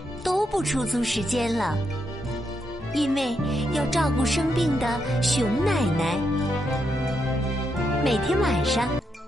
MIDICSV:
0, 0, Header, 1, 11, 480
1, 0, Start_track
1, 0, Tempo, 363196
1, 85, Time_signature, 6, 3, 24, 8
1, 2485, Tempo, 372208
1, 6325, Tempo, 362976
1, 11791, End_track
2, 0, Start_track
2, 0, Title_t, "Violin section"
2, 0, Program_c, 0, 48
2, 68, Note_on_c, 0, 74, 39
2, 302, Note_off_c, 0, 74, 0
2, 318, Note_on_c, 0, 74, 33
2, 528, Note_off_c, 0, 74, 0
2, 544, Note_on_c, 0, 74, 35
2, 790, Note_off_c, 0, 74, 0
2, 807, Note_on_c, 0, 74, 39
2, 1013, Note_off_c, 0, 74, 0
2, 1029, Note_on_c, 0, 74, 42
2, 1251, Note_off_c, 0, 74, 0
2, 1267, Note_on_c, 0, 74, 39
2, 1495, Note_off_c, 0, 74, 0
2, 1511, Note_on_c, 0, 74, 52
2, 1729, Note_off_c, 0, 74, 0
2, 1745, Note_on_c, 0, 74, 47
2, 1958, Note_off_c, 0, 74, 0
2, 1974, Note_on_c, 0, 74, 52
2, 2218, Note_off_c, 0, 74, 0
2, 2234, Note_on_c, 0, 74, 50
2, 2461, Note_off_c, 0, 74, 0
2, 2477, Note_on_c, 0, 74, 47
2, 2705, Note_off_c, 0, 74, 0
2, 2721, Note_on_c, 0, 74, 44
2, 2949, Note_off_c, 0, 74, 0
2, 2965, Note_on_c, 0, 74, 53
2, 3192, Note_off_c, 0, 74, 0
2, 3207, Note_on_c, 0, 74, 49
2, 3439, Note_off_c, 0, 74, 0
2, 3455, Note_on_c, 0, 74, 43
2, 3692, Note_off_c, 0, 74, 0
2, 3696, Note_on_c, 0, 76, 42
2, 3926, Note_off_c, 0, 76, 0
2, 3942, Note_on_c, 0, 76, 39
2, 4170, Note_off_c, 0, 76, 0
2, 4186, Note_on_c, 0, 76, 35
2, 4423, Note_off_c, 0, 76, 0
2, 4674, Note_on_c, 0, 77, 62
2, 5360, Note_off_c, 0, 77, 0
2, 5376, Note_on_c, 0, 77, 57
2, 5834, Note_on_c, 0, 78, 61
2, 5842, Note_off_c, 0, 77, 0
2, 6061, Note_off_c, 0, 78, 0
2, 6077, Note_on_c, 0, 78, 64
2, 6789, Note_off_c, 0, 78, 0
2, 6811, Note_on_c, 0, 78, 64
2, 7282, Note_off_c, 0, 78, 0
2, 7528, Note_on_c, 0, 79, 64
2, 8230, Note_off_c, 0, 79, 0
2, 8246, Note_on_c, 0, 79, 65
2, 8697, Note_off_c, 0, 79, 0
2, 8712, Note_on_c, 0, 79, 71
2, 8943, Note_off_c, 0, 79, 0
2, 8959, Note_on_c, 0, 79, 71
2, 9665, Note_off_c, 0, 79, 0
2, 9692, Note_on_c, 0, 79, 74
2, 10151, Note_on_c, 0, 81, 77
2, 10155, Note_off_c, 0, 79, 0
2, 10378, Note_off_c, 0, 81, 0
2, 10402, Note_on_c, 0, 77, 75
2, 10625, Note_on_c, 0, 81, 84
2, 10641, Note_off_c, 0, 77, 0
2, 10859, Note_on_c, 0, 77, 75
2, 10873, Note_off_c, 0, 81, 0
2, 11111, Note_off_c, 0, 77, 0
2, 11121, Note_on_c, 0, 81, 68
2, 11345, Note_off_c, 0, 81, 0
2, 11360, Note_on_c, 0, 77, 73
2, 11597, Note_on_c, 0, 83, 77
2, 11603, Note_off_c, 0, 77, 0
2, 11791, Note_off_c, 0, 83, 0
2, 11791, End_track
3, 0, Start_track
3, 0, Title_t, "Oboe"
3, 0, Program_c, 1, 68
3, 3688, Note_on_c, 1, 73, 58
3, 4046, Note_on_c, 1, 74, 46
3, 4065, Note_off_c, 1, 73, 0
3, 4177, Note_off_c, 1, 74, 0
3, 4191, Note_on_c, 1, 76, 58
3, 4299, Note_off_c, 1, 76, 0
3, 4429, Note_on_c, 1, 74, 85
3, 4590, Note_off_c, 1, 74, 0
3, 4782, Note_on_c, 1, 77, 74
3, 4887, Note_off_c, 1, 77, 0
3, 4894, Note_on_c, 1, 76, 83
3, 5003, Note_off_c, 1, 76, 0
3, 5128, Note_on_c, 1, 74, 88
3, 5604, Note_on_c, 1, 69, 77
3, 5624, Note_off_c, 1, 74, 0
3, 5860, Note_on_c, 1, 71, 91
3, 5879, Note_off_c, 1, 69, 0
3, 6085, Note_off_c, 1, 71, 0
3, 6093, Note_on_c, 1, 69, 76
3, 6563, Note_on_c, 1, 72, 92
3, 6583, Note_off_c, 1, 69, 0
3, 6949, Note_on_c, 1, 74, 66
3, 6969, Note_off_c, 1, 72, 0
3, 7050, Note_off_c, 1, 74, 0
3, 7058, Note_on_c, 1, 76, 91
3, 7165, Note_off_c, 1, 76, 0
3, 7292, Note_on_c, 1, 74, 96
3, 7641, Note_on_c, 1, 77, 86
3, 7661, Note_off_c, 1, 74, 0
3, 7764, Note_on_c, 1, 76, 79
3, 7784, Note_off_c, 1, 77, 0
3, 7998, Note_on_c, 1, 74, 94
3, 8018, Note_off_c, 1, 76, 0
3, 8478, Note_off_c, 1, 74, 0
3, 8486, Note_on_c, 1, 71, 95
3, 8717, Note_on_c, 1, 72, 92
3, 8737, Note_off_c, 1, 71, 0
3, 8948, Note_on_c, 1, 71, 81
3, 8968, Note_off_c, 1, 72, 0
3, 9436, Note_off_c, 1, 71, 0
3, 9457, Note_on_c, 1, 72, 91
3, 9562, Note_off_c, 1, 72, 0
3, 10154, Note_on_c, 1, 77, 103
3, 10504, Note_on_c, 1, 81, 96
3, 10523, Note_off_c, 1, 77, 0
3, 10609, Note_off_c, 1, 81, 0
3, 10617, Note_on_c, 1, 79, 97
3, 10856, Note_on_c, 1, 77, 104
3, 10876, Note_off_c, 1, 79, 0
3, 11352, Note_on_c, 1, 72, 106
3, 11372, Note_off_c, 1, 77, 0
3, 11599, Note_off_c, 1, 72, 0
3, 11615, Note_on_c, 1, 74, 96
3, 11776, Note_off_c, 1, 74, 0
3, 11791, End_track
4, 0, Start_track
4, 0, Title_t, "Violin section"
4, 0, Program_c, 2, 48
4, 64, Note_on_c, 2, 69, 35
4, 297, Note_off_c, 2, 69, 0
4, 313, Note_on_c, 2, 69, 33
4, 554, Note_off_c, 2, 69, 0
4, 574, Note_on_c, 2, 69, 39
4, 805, Note_off_c, 2, 69, 0
4, 820, Note_on_c, 2, 69, 37
4, 1023, Note_off_c, 2, 69, 0
4, 1039, Note_on_c, 2, 69, 39
4, 1262, Note_off_c, 2, 69, 0
4, 1278, Note_on_c, 2, 69, 38
4, 1515, Note_off_c, 2, 69, 0
4, 1532, Note_on_c, 2, 70, 52
4, 1737, Note_off_c, 2, 70, 0
4, 1753, Note_on_c, 2, 70, 44
4, 1993, Note_off_c, 2, 70, 0
4, 2018, Note_on_c, 2, 70, 45
4, 2229, Note_off_c, 2, 70, 0
4, 2244, Note_on_c, 2, 70, 47
4, 2453, Note_off_c, 2, 70, 0
4, 2469, Note_on_c, 2, 70, 52
4, 2707, Note_off_c, 2, 70, 0
4, 2722, Note_on_c, 2, 70, 41
4, 2958, Note_off_c, 2, 70, 0
4, 2973, Note_on_c, 2, 70, 52
4, 3192, Note_off_c, 2, 70, 0
4, 3208, Note_on_c, 2, 70, 46
4, 3432, Note_off_c, 2, 70, 0
4, 3447, Note_on_c, 2, 70, 42
4, 3689, Note_off_c, 2, 70, 0
4, 3698, Note_on_c, 2, 73, 37
4, 3922, Note_off_c, 2, 73, 0
4, 3937, Note_on_c, 2, 73, 37
4, 4177, Note_off_c, 2, 73, 0
4, 4192, Note_on_c, 2, 73, 33
4, 4427, Note_off_c, 2, 73, 0
4, 4686, Note_on_c, 2, 74, 61
4, 5366, Note_off_c, 2, 74, 0
4, 5382, Note_on_c, 2, 74, 61
4, 5845, Note_off_c, 2, 74, 0
4, 5864, Note_on_c, 2, 74, 56
4, 6081, Note_off_c, 2, 74, 0
4, 6096, Note_on_c, 2, 74, 61
4, 6799, Note_off_c, 2, 74, 0
4, 6824, Note_on_c, 2, 74, 64
4, 7289, Note_off_c, 2, 74, 0
4, 7536, Note_on_c, 2, 74, 68
4, 8241, Note_off_c, 2, 74, 0
4, 8264, Note_on_c, 2, 74, 71
4, 8728, Note_off_c, 2, 74, 0
4, 8746, Note_on_c, 2, 76, 71
4, 8973, Note_off_c, 2, 76, 0
4, 8989, Note_on_c, 2, 76, 68
4, 9671, Note_off_c, 2, 76, 0
4, 9687, Note_on_c, 2, 76, 65
4, 10152, Note_off_c, 2, 76, 0
4, 10155, Note_on_c, 2, 74, 73
4, 10380, Note_off_c, 2, 74, 0
4, 10413, Note_on_c, 2, 77, 69
4, 10647, Note_off_c, 2, 77, 0
4, 10656, Note_on_c, 2, 74, 74
4, 10888, Note_off_c, 2, 74, 0
4, 10891, Note_on_c, 2, 77, 68
4, 11127, Note_off_c, 2, 77, 0
4, 11127, Note_on_c, 2, 74, 74
4, 11348, Note_off_c, 2, 74, 0
4, 11370, Note_on_c, 2, 77, 66
4, 11608, Note_off_c, 2, 77, 0
4, 11610, Note_on_c, 2, 74, 78
4, 11791, Note_off_c, 2, 74, 0
4, 11791, End_track
5, 0, Start_track
5, 0, Title_t, "Flute section"
5, 0, Program_c, 3, 73
5, 4419, Note_on_c, 3, 71, 71
5, 5085, Note_off_c, 3, 71, 0
5, 5144, Note_on_c, 3, 69, 61
5, 5853, Note_off_c, 3, 69, 0
5, 5858, Note_on_c, 3, 74, 83
5, 7266, Note_off_c, 3, 74, 0
5, 7296, Note_on_c, 3, 71, 71
5, 8721, Note_on_c, 3, 76, 92
5, 8734, Note_off_c, 3, 71, 0
5, 9755, Note_off_c, 3, 76, 0
5, 10168, Note_on_c, 3, 74, 84
5, 10870, Note_off_c, 3, 74, 0
5, 10872, Note_on_c, 3, 72, 86
5, 11577, Note_on_c, 3, 71, 95
5, 11600, Note_off_c, 3, 72, 0
5, 11791, Note_off_c, 3, 71, 0
5, 11791, End_track
6, 0, Start_track
6, 0, Title_t, "Viola section"
6, 0, Program_c, 4, 48
6, 77, Note_on_c, 4, 65, 43
6, 296, Note_off_c, 4, 65, 0
6, 312, Note_on_c, 4, 65, 34
6, 531, Note_off_c, 4, 65, 0
6, 547, Note_on_c, 4, 65, 40
6, 772, Note_off_c, 4, 65, 0
6, 788, Note_on_c, 4, 65, 37
6, 1006, Note_off_c, 4, 65, 0
6, 1022, Note_on_c, 4, 65, 41
6, 1255, Note_off_c, 4, 65, 0
6, 1271, Note_on_c, 4, 65, 42
6, 1503, Note_on_c, 4, 67, 54
6, 1512, Note_off_c, 4, 65, 0
6, 1737, Note_off_c, 4, 67, 0
6, 1752, Note_on_c, 4, 67, 43
6, 1980, Note_off_c, 4, 67, 0
6, 1996, Note_on_c, 4, 67, 52
6, 2213, Note_off_c, 4, 67, 0
6, 2229, Note_on_c, 4, 67, 45
6, 2466, Note_off_c, 4, 67, 0
6, 2482, Note_on_c, 4, 67, 49
6, 2711, Note_off_c, 4, 67, 0
6, 2726, Note_on_c, 4, 67, 51
6, 2960, Note_off_c, 4, 67, 0
6, 2960, Note_on_c, 4, 65, 59
6, 3185, Note_off_c, 4, 65, 0
6, 3200, Note_on_c, 4, 65, 44
6, 3416, Note_off_c, 4, 65, 0
6, 3432, Note_on_c, 4, 65, 48
6, 3680, Note_off_c, 4, 65, 0
6, 3680, Note_on_c, 4, 67, 36
6, 3918, Note_off_c, 4, 67, 0
6, 3933, Note_on_c, 4, 67, 34
6, 4161, Note_off_c, 4, 67, 0
6, 4177, Note_on_c, 4, 67, 35
6, 4419, Note_off_c, 4, 67, 0
6, 4656, Note_on_c, 4, 69, 55
6, 5356, Note_off_c, 4, 69, 0
6, 5370, Note_on_c, 4, 69, 64
6, 5838, Note_off_c, 4, 69, 0
6, 5851, Note_on_c, 4, 71, 60
6, 6071, Note_off_c, 4, 71, 0
6, 6086, Note_on_c, 4, 71, 64
6, 6788, Note_off_c, 4, 71, 0
6, 6804, Note_on_c, 4, 71, 69
6, 7279, Note_off_c, 4, 71, 0
6, 7524, Note_on_c, 4, 71, 64
6, 8227, Note_off_c, 4, 71, 0
6, 8243, Note_on_c, 4, 71, 69
6, 8717, Note_off_c, 4, 71, 0
6, 8723, Note_on_c, 4, 72, 70
6, 8954, Note_on_c, 4, 60, 69
6, 8961, Note_off_c, 4, 72, 0
6, 9662, Note_off_c, 4, 60, 0
6, 9675, Note_on_c, 4, 72, 77
6, 10146, Note_off_c, 4, 72, 0
6, 10155, Note_on_c, 4, 65, 82
6, 10380, Note_off_c, 4, 65, 0
6, 10402, Note_on_c, 4, 69, 73
6, 10640, Note_on_c, 4, 65, 82
6, 10641, Note_off_c, 4, 69, 0
6, 10880, Note_on_c, 4, 69, 74
6, 10881, Note_off_c, 4, 65, 0
6, 11121, Note_off_c, 4, 69, 0
6, 11122, Note_on_c, 4, 65, 71
6, 11346, Note_off_c, 4, 65, 0
6, 11368, Note_on_c, 4, 69, 75
6, 11599, Note_on_c, 4, 66, 90
6, 11607, Note_off_c, 4, 69, 0
6, 11791, Note_off_c, 4, 66, 0
6, 11791, End_track
7, 0, Start_track
7, 0, Title_t, "French horn section"
7, 0, Program_c, 5, 60
7, 3693, Note_on_c, 5, 61, 68
7, 4037, Note_off_c, 5, 61, 0
7, 4049, Note_on_c, 5, 62, 62
7, 4176, Note_off_c, 5, 62, 0
7, 4185, Note_on_c, 5, 64, 80
7, 4428, Note_off_c, 5, 64, 0
7, 4432, Note_on_c, 5, 62, 94
7, 4780, Note_on_c, 5, 65, 89
7, 4788, Note_off_c, 5, 62, 0
7, 4897, Note_on_c, 5, 64, 89
7, 4899, Note_off_c, 5, 65, 0
7, 5136, Note_off_c, 5, 64, 0
7, 5143, Note_on_c, 5, 62, 93
7, 5605, Note_off_c, 5, 62, 0
7, 5615, Note_on_c, 5, 57, 94
7, 5852, Note_off_c, 5, 57, 0
7, 5852, Note_on_c, 5, 59, 89
7, 5959, Note_off_c, 5, 59, 0
7, 6072, Note_on_c, 5, 57, 82
7, 6550, Note_off_c, 5, 57, 0
7, 6566, Note_on_c, 5, 60, 93
7, 6929, Note_off_c, 5, 60, 0
7, 6935, Note_on_c, 5, 62, 80
7, 7038, Note_on_c, 5, 64, 100
7, 7053, Note_off_c, 5, 62, 0
7, 7280, Note_off_c, 5, 64, 0
7, 7284, Note_on_c, 5, 62, 113
7, 7641, Note_off_c, 5, 62, 0
7, 7641, Note_on_c, 5, 65, 91
7, 7749, Note_on_c, 5, 64, 87
7, 7766, Note_off_c, 5, 65, 0
7, 7976, Note_on_c, 5, 62, 100
7, 8001, Note_off_c, 5, 64, 0
7, 8462, Note_on_c, 5, 59, 113
7, 8465, Note_off_c, 5, 62, 0
7, 8577, Note_off_c, 5, 59, 0
7, 8703, Note_on_c, 5, 60, 107
7, 8817, Note_off_c, 5, 60, 0
7, 8958, Note_on_c, 5, 59, 78
7, 9421, Note_on_c, 5, 60, 106
7, 9431, Note_off_c, 5, 59, 0
7, 9667, Note_off_c, 5, 60, 0
7, 10142, Note_on_c, 5, 65, 115
7, 10485, Note_off_c, 5, 65, 0
7, 10501, Note_on_c, 5, 69, 114
7, 10615, Note_on_c, 5, 67, 105
7, 10628, Note_off_c, 5, 69, 0
7, 10849, Note_on_c, 5, 65, 115
7, 10868, Note_off_c, 5, 67, 0
7, 11337, Note_off_c, 5, 65, 0
7, 11348, Note_on_c, 5, 60, 124
7, 11460, Note_off_c, 5, 60, 0
7, 11596, Note_on_c, 5, 62, 110
7, 11791, Note_off_c, 5, 62, 0
7, 11791, End_track
8, 0, Start_track
8, 0, Title_t, "Harp"
8, 0, Program_c, 6, 46
8, 0, Note_on_c, 6, 62, 30
8, 0, Note_on_c, 6, 74, 25
8, 76, Note_on_c, 6, 50, 37
8, 322, Note_on_c, 6, 57, 33
8, 555, Note_on_c, 6, 65, 33
8, 794, Note_on_c, 6, 69, 35
8, 1018, Note_off_c, 6, 74, 0
8, 1034, Note_on_c, 6, 74, 35
8, 1256, Note_off_c, 6, 57, 0
8, 1272, Note_on_c, 6, 57, 38
8, 1522, Note_on_c, 6, 43, 49
8, 1536, Note_off_c, 6, 57, 0
8, 1536, Note_off_c, 6, 69, 0
8, 1537, Note_off_c, 6, 50, 0
8, 1537, Note_off_c, 6, 65, 0
8, 1757, Note_on_c, 6, 58, 39
8, 1987, Note_on_c, 6, 67, 45
8, 2237, Note_on_c, 6, 70, 41
8, 2467, Note_off_c, 6, 74, 0
8, 2483, Note_on_c, 6, 74, 48
8, 2710, Note_off_c, 6, 58, 0
8, 2725, Note_on_c, 6, 58, 43
8, 2970, Note_on_c, 6, 46, 54
8, 2976, Note_off_c, 6, 67, 0
8, 2982, Note_off_c, 6, 62, 0
8, 2983, Note_off_c, 6, 43, 0
8, 3200, Note_off_c, 6, 58, 0
8, 3215, Note_on_c, 6, 58, 41
8, 3444, Note_off_c, 6, 74, 0
8, 3451, Note_on_c, 6, 65, 35
8, 3463, Note_on_c, 6, 74, 38
8, 3701, Note_on_c, 6, 45, 41
8, 3711, Note_off_c, 6, 70, 0
8, 3717, Note_off_c, 6, 46, 0
8, 3717, Note_off_c, 6, 65, 0
8, 3719, Note_off_c, 6, 58, 0
8, 3719, Note_off_c, 6, 74, 0
8, 3944, Note_on_c, 6, 61, 30
8, 4188, Note_on_c, 6, 67, 32
8, 4196, Note_on_c, 6, 76, 30
8, 4430, Note_on_c, 6, 50, 72
8, 4449, Note_off_c, 6, 61, 0
8, 4449, Note_off_c, 6, 67, 0
8, 4451, Note_off_c, 6, 45, 0
8, 4452, Note_off_c, 6, 76, 0
8, 4675, Note_on_c, 6, 65, 50
8, 4909, Note_on_c, 6, 57, 52
8, 5125, Note_off_c, 6, 65, 0
8, 5140, Note_on_c, 6, 65, 47
8, 5359, Note_off_c, 6, 57, 0
8, 5374, Note_on_c, 6, 57, 51
8, 5593, Note_off_c, 6, 65, 0
8, 5609, Note_on_c, 6, 65, 54
8, 5851, Note_on_c, 6, 47, 70
8, 5868, Note_off_c, 6, 65, 0
8, 5869, Note_off_c, 6, 57, 0
8, 5871, Note_off_c, 6, 50, 0
8, 6093, Note_on_c, 6, 66, 56
8, 6318, Note_on_c, 6, 54, 56
8, 6551, Note_off_c, 6, 66, 0
8, 6566, Note_on_c, 6, 66, 56
8, 6785, Note_off_c, 6, 54, 0
8, 6801, Note_on_c, 6, 54, 58
8, 7020, Note_off_c, 6, 66, 0
8, 7036, Note_on_c, 6, 66, 62
8, 7277, Note_on_c, 6, 43, 73
8, 7303, Note_off_c, 6, 66, 0
8, 7306, Note_off_c, 6, 54, 0
8, 7311, Note_off_c, 6, 47, 0
8, 7514, Note_on_c, 6, 67, 63
8, 7764, Note_on_c, 6, 50, 65
8, 7987, Note_off_c, 6, 67, 0
8, 8003, Note_on_c, 6, 67, 64
8, 8226, Note_off_c, 6, 50, 0
8, 8242, Note_on_c, 6, 50, 54
8, 8470, Note_off_c, 6, 67, 0
8, 8486, Note_on_c, 6, 67, 59
8, 8723, Note_on_c, 6, 48, 71
8, 8744, Note_off_c, 6, 43, 0
8, 8745, Note_off_c, 6, 50, 0
8, 8948, Note_off_c, 6, 67, 0
8, 8964, Note_on_c, 6, 67, 63
8, 9205, Note_on_c, 6, 55, 60
8, 9429, Note_off_c, 6, 67, 0
8, 9445, Note_on_c, 6, 67, 56
8, 9663, Note_off_c, 6, 55, 0
8, 9679, Note_on_c, 6, 55, 58
8, 9902, Note_off_c, 6, 67, 0
8, 9918, Note_on_c, 6, 67, 67
8, 10157, Note_on_c, 6, 50, 79
8, 10175, Note_off_c, 6, 48, 0
8, 10177, Note_off_c, 6, 55, 0
8, 10178, Note_off_c, 6, 67, 0
8, 10391, Note_on_c, 6, 65, 67
8, 10625, Note_on_c, 6, 57, 69
8, 10853, Note_off_c, 6, 65, 0
8, 10869, Note_on_c, 6, 65, 66
8, 11097, Note_off_c, 6, 57, 0
8, 11113, Note_on_c, 6, 57, 54
8, 11343, Note_off_c, 6, 65, 0
8, 11359, Note_on_c, 6, 65, 67
8, 11598, Note_on_c, 6, 47, 84
8, 11619, Note_off_c, 6, 57, 0
8, 11621, Note_off_c, 6, 50, 0
8, 11622, Note_off_c, 6, 65, 0
8, 11791, Note_off_c, 6, 47, 0
8, 11791, End_track
9, 0, Start_track
9, 0, Title_t, "Timpani"
9, 0, Program_c, 7, 47
9, 4424, Note_on_c, 7, 50, 87
9, 5088, Note_off_c, 7, 50, 0
9, 10166, Note_on_c, 7, 50, 93
9, 10833, Note_off_c, 7, 50, 0
9, 11791, End_track
10, 0, Start_track
10, 0, Title_t, "Cello section"
10, 0, Program_c, 8, 48
10, 66, Note_on_c, 8, 50, 41
10, 678, Note_off_c, 8, 50, 0
10, 789, Note_on_c, 8, 50, 54
10, 1397, Note_off_c, 8, 50, 0
10, 1517, Note_on_c, 8, 43, 58
10, 2122, Note_off_c, 8, 43, 0
10, 2244, Note_on_c, 8, 43, 65
10, 2847, Note_off_c, 8, 43, 0
10, 2965, Note_on_c, 8, 46, 66
10, 3575, Note_off_c, 8, 46, 0
10, 3695, Note_on_c, 8, 45, 49
10, 4311, Note_off_c, 8, 45, 0
10, 4429, Note_on_c, 8, 50, 73
10, 5057, Note_off_c, 8, 50, 0
10, 5141, Note_on_c, 8, 50, 68
10, 5767, Note_off_c, 8, 50, 0
10, 5853, Note_on_c, 8, 47, 73
10, 6484, Note_off_c, 8, 47, 0
10, 6565, Note_on_c, 8, 47, 74
10, 7205, Note_off_c, 8, 47, 0
10, 7282, Note_on_c, 8, 43, 79
10, 7922, Note_off_c, 8, 43, 0
10, 8011, Note_on_c, 8, 43, 77
10, 8647, Note_off_c, 8, 43, 0
10, 8723, Note_on_c, 8, 48, 94
10, 9358, Note_off_c, 8, 48, 0
10, 9432, Note_on_c, 8, 48, 75
10, 10069, Note_off_c, 8, 48, 0
10, 10165, Note_on_c, 8, 50, 85
10, 10798, Note_off_c, 8, 50, 0
10, 10877, Note_on_c, 8, 50, 89
10, 11517, Note_off_c, 8, 50, 0
10, 11592, Note_on_c, 8, 47, 98
10, 11791, Note_off_c, 8, 47, 0
10, 11791, End_track
11, 0, Start_track
11, 0, Title_t, "Double bass section"
11, 0, Program_c, 10, 48
11, 78, Note_on_c, 10, 38, 44
11, 684, Note_off_c, 10, 38, 0
11, 797, Note_on_c, 10, 38, 56
11, 1401, Note_off_c, 10, 38, 0
11, 1519, Note_on_c, 10, 31, 47
11, 2124, Note_off_c, 10, 31, 0
11, 2239, Note_on_c, 10, 31, 62
11, 2844, Note_off_c, 10, 31, 0
11, 2966, Note_on_c, 10, 34, 55
11, 3575, Note_off_c, 10, 34, 0
11, 3693, Note_on_c, 10, 33, 55
11, 4310, Note_off_c, 10, 33, 0
11, 4430, Note_on_c, 10, 38, 71
11, 5058, Note_off_c, 10, 38, 0
11, 5145, Note_on_c, 10, 38, 85
11, 5769, Note_off_c, 10, 38, 0
11, 5853, Note_on_c, 10, 35, 71
11, 6483, Note_off_c, 10, 35, 0
11, 6576, Note_on_c, 10, 35, 81
11, 7210, Note_off_c, 10, 35, 0
11, 7296, Note_on_c, 10, 31, 71
11, 7929, Note_off_c, 10, 31, 0
11, 8015, Note_on_c, 10, 31, 78
11, 8649, Note_off_c, 10, 31, 0
11, 8726, Note_on_c, 10, 36, 83
11, 9360, Note_off_c, 10, 36, 0
11, 9444, Note_on_c, 10, 36, 92
11, 10075, Note_off_c, 10, 36, 0
11, 10161, Note_on_c, 10, 38, 84
11, 10796, Note_off_c, 10, 38, 0
11, 10883, Note_on_c, 10, 38, 91
11, 11520, Note_off_c, 10, 38, 0
11, 11605, Note_on_c, 10, 35, 93
11, 11791, Note_off_c, 10, 35, 0
11, 11791, End_track
0, 0, End_of_file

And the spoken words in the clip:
都不出租时间了，因为要照顾生病的熊奶奶。每天晚上，